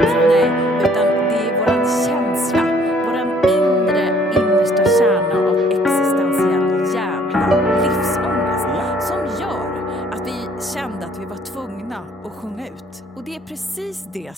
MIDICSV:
0, 0, Header, 1, 3, 480
1, 0, Start_track
1, 0, Time_signature, 4, 2, 24, 8
1, 0, Key_signature, 2, "minor"
1, 0, Tempo, 842697
1, 1440, Tempo, 910470
1, 2400, Tempo, 980392
1, 2880, Tempo, 1050788
1, 3360, Tempo, 1119403
1, 3840, Tempo, 1136364
1, 6731, End_track
2, 0, Start_track
2, 0, Title_t, "Nylon-string guitar"
2, 0, Program_c, 0, 24
2, 16, Note_on_c, 0, 71, 71
2, 457, Note_off_c, 0, 71, 0
2, 483, Note_on_c, 0, 74, 70
2, 954, Note_off_c, 0, 74, 0
2, 956, Note_on_c, 0, 76, 78
2, 1444, Note_off_c, 0, 76, 0
2, 1451, Note_on_c, 0, 76, 70
2, 1916, Note_off_c, 0, 76, 0
2, 1918, Note_on_c, 0, 74, 64
2, 2400, Note_off_c, 0, 74, 0
2, 2406, Note_on_c, 0, 74, 67
2, 2646, Note_off_c, 0, 74, 0
2, 2649, Note_on_c, 0, 70, 62
2, 3585, Note_off_c, 0, 70, 0
2, 3844, Note_on_c, 0, 74, 47
2, 5890, Note_off_c, 0, 74, 0
2, 6731, End_track
3, 0, Start_track
3, 0, Title_t, "Upright piano"
3, 0, Program_c, 1, 0
3, 0, Control_c, 1, 64, 127
3, 0, Note_on_c, 1, 52, 58
3, 8, Control_c, 1, 64, 0
3, 102, Control_c, 1, 64, 127
3, 240, Note_on_c, 1, 59, 48
3, 475, Note_on_c, 1, 67, 48
3, 939, Note_off_c, 1, 59, 0
3, 948, Note_on_c, 1, 59, 43
3, 1420, Note_off_c, 1, 67, 0
3, 1444, Note_on_c, 1, 64, 42
3, 1889, Note_off_c, 1, 59, 0
3, 1890, Note_off_c, 1, 52, 0
3, 1898, Note_off_c, 1, 64, 0
3, 1915, Note_on_c, 1, 54, 47
3, 1917, Control_c, 1, 64, 0
3, 1999, Control_c, 1, 64, 127
3, 2154, Note_on_c, 1, 62, 44
3, 2396, Note_off_c, 1, 54, 0
3, 2403, Note_on_c, 1, 54, 38
3, 2861, Note_off_c, 1, 62, 0
3, 2867, Note_off_c, 1, 54, 0
3, 2880, Note_on_c, 1, 54, 40
3, 2886, Control_c, 1, 64, 0
3, 2977, Control_c, 1, 64, 127
3, 3118, Note_on_c, 1, 61, 43
3, 3354, Note_off_c, 1, 54, 0
3, 3360, Note_on_c, 1, 54, 43
3, 3772, Note_on_c, 1, 35, 42
3, 3800, Note_on_c, 1, 42, 31
3, 3819, Note_off_c, 1, 54, 0
3, 3824, Note_off_c, 1, 61, 0
3, 3825, Note_on_c, 1, 54, 34
3, 3846, Control_c, 1, 64, 0
3, 3851, Note_on_c, 1, 59, 34
3, 3880, Note_on_c, 1, 62, 35
3, 3906, Note_on_c, 1, 69, 44
3, 3916, Control_c, 1, 64, 127
3, 5819, Note_off_c, 1, 35, 0
3, 5846, Note_off_c, 1, 42, 0
3, 5872, Note_off_c, 1, 54, 0
3, 5897, Note_off_c, 1, 59, 0
3, 5926, Note_off_c, 1, 62, 0
3, 5952, Note_off_c, 1, 69, 0
3, 6731, End_track
0, 0, End_of_file